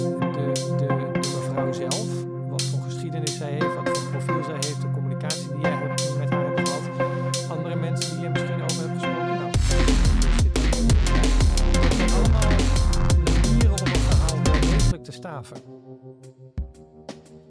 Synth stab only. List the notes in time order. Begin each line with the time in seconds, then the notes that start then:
0.22 F3 C4 C5
0.90 F3 C4 C5
1.15 F3 C4 C5
1.57 F3 C4 C5
3.61 F3 C4 C5
3.86 F3 C4 C5
4.29 F3 C4 C5
5.64 F3 C4 C5
6.32 F3 C4 C5
6.57 F3 C4 C5
7.00 F3 C4 C5
8.35 F3 C4 C5
9.03 F3 C4 C5
9.71 F3 C4 C5
11.06 F3 C4 C5
11.74 F3 C4 C5
12.00 F3 C4 C5
12.42 F3 C4 C5
14.46 F3 C4 C5